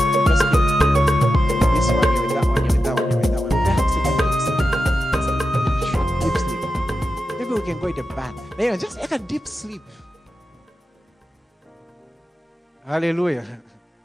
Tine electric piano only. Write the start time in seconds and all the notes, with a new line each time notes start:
Already playing: C#3 G#3 F4 C#5
0.79 C#3 G#3 D#4 C#5
0.87 F4
1.60 A#3 F4 C5 C#5
1.87 A#3 F4 C5 C#5
2.95 A#3 F4 C5 D#5
3.76 C3 C4 G4 D#5
4.03 C3 C4 G4 D#5
5.12 C3 C4 G4 D#5
5.93 F3 F4 G#4 C5
6.20 F3 F4 G#4 C5
7.28 F3 F4 G#4 C5
8.09 C#3 G#3 F4 C#5
8.36 C#3 G#3 F4 C#5
9.44 C#3 G#3 F4 C#5
10.25 A#3 F4 C5 C#5
10.52 A#3 F4 C5 C#5
11.60 A#3 F4 C5 C#5
11.88 C5 F5
12.02 D#5 G#5
12.15 C#5 G5
12.30 C5 F5